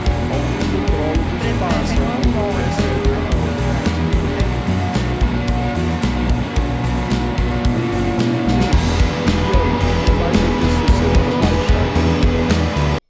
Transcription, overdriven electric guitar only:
\new Staff \with { instrumentName = "Overdriven electric guitar" } { \time 4/4 \key e \mixolydian \tempo 4 = 111 <e b d' gis'>8 <e b d' gis'>16 <b d' gis'>16 <e b d' gis'>8 <e b d' gis'>16 <b d' gis'>8 <b d' gis'>16 <e b d' gis'>16 <b d' gis'>16 <e b d' gis'>16 <b d' gis'>8 <b d' gis'>16 | <e b d' gis'>8 <e b d' gis'>16 <b d' gis'>16 <e b d' gis'>8 <e b d' gis'>16 <b d' gis'>8 <b d' gis'>16 <e b d' gis'>16 <b d' gis'>16 <e b d' gis'>16 <b d' gis'>8 <b d' gis'>16 | <b, fis b d' fis'>8 <fis b d' fis'>16 <b d' fis'>16 <b, fis b d' fis'>8 <fis b d' fis'>16 <b d' fis'>8 <b d' fis'>16 <fis b d' fis'>16 <b d' fis'>16 <b, fis b d' fis'>16 <b d' fis'>8 <b d' fis'>16 | <b, fis b d' fis'>8 <fis b d' fis'>16 <b d' fis'>16 <b, fis b d' fis'>8 <fis b d' fis'>16 <b d' fis'>8 <b d' fis'>16 <fis b d' fis'>16 <b d' fis'>16 <b, fis b d' fis'>16 <b d' fis'>8 <b d' fis'>16 |
<e b d' gis' b'>8 <d' gis' b'>8 <b d' gis' b'>8 <d' gis' b'>8 <e b d' gis' b'>8 <d' gis' b'>8 <b d' gis' b'>8 <d' gis' b'>8 | <e b d' gis' b'>8 <d' gis' b'>8 <b d' gis' b'>8 <d' gis' b'>8 <e b d' gis' b'>8 <d' gis' b'>8 <b d' gis' b'>8 <d' gis' b'>8 | }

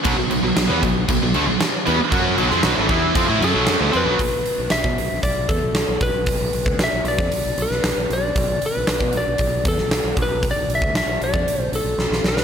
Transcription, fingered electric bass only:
\new Staff \with { instrumentName = "Fingered electric bass" } { \clef bass \time 4/4 \key b \minor \tempo 4 = 116 b,,16 b,,16 b,,16 b,,16 b,,16 e,16 b,,8 b,,16 b,,16 d,16 b,,16 r8 e,16 r16 | fis,8 b,,16 eis,16 b,,16 a,,16 e,8 eis,16 a,16 fis,16 b,,16 fis,16 d,16 eis,16 b,,16 | b,,8 r16 b,,16 b,,16 b,16 b,,16 b,,16 b,,8 e,16 b,,8 b,,16 b,,16 b,,16~ | b,,16 b,,16 b,,16 d,16 b,,16 b,,16 b,,16 eis,16 b,,16 b,,16 b,,16 b,,16 b,,16 b,,16 b,,8 |
b,,8 r16 b,,16 b,,16 b,16 b,,16 b,,16 b,,8 e,16 b,,8 b,,16 b,,16 b,,16~ | b,,16 b,,16 b,,16 d,16 b,,16 b,,16 b,,16 eis,16 b,,16 b,,16 b,,16 b,,16 b,,16 b,,16 b,,8 | }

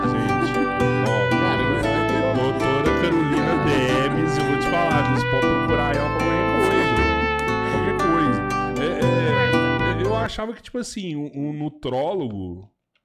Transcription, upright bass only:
\new Staff \with { instrumentName = "Upright bass" } { \clef bass \time 4/4 \key g \major \tempo 4 = 117 g,,4. e,,4. a,,4~ | a,,4. d,4. g,,4~ | g,,4. e,,4. a,,4~ | a,,4. d,4 a,,8 g,,4~ |
g,,4. e,,4. a,,4 | }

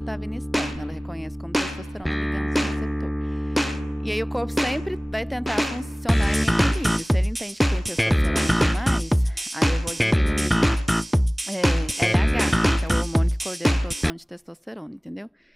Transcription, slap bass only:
\new Staff \with { instrumentName = "Slap bass" } { \clef bass \time 4/4 \key c \mixolydian \tempo 4 = 119 d,1 | d,1~ | d,1 | d,8. a,,16 a,,16 r16 a,,16 r2 a,16 |
d,8. a,,16 a,,16 r16 a,,16 r2 a,16 | d,8. a,,16 a,,16 r16 a,,16 r2 a,16 | d,8. a,,16 a,,16 r16 a,,16 r2 d,16 | }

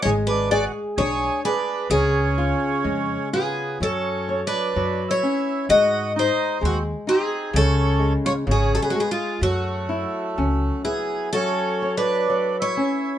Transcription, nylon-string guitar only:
\new Staff \with { instrumentName = "Nylon-string guitar" } { \time 2/4 \key fis \minor \tempo 4 = 64 gis8 gis'8 d'8 gis'8 | cis8 eis'8 gis8 eis'8 | fis8 cis''8 fis8 cis'8 | gis8 dis'8 gis8 dis'8 |
cis8 gis8 cis8 gis8 | fis8 e'8 cis'8 e'8 | fis8 cis''8 fis8 cis'8 | }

